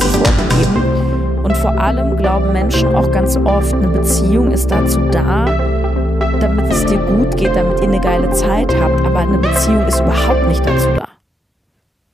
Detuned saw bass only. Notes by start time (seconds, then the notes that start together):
0.01 G1
0.51 G1
0.75 C2
2.74 C2
4.72 C2
6.71 F1
8.69 C2
10.67 C2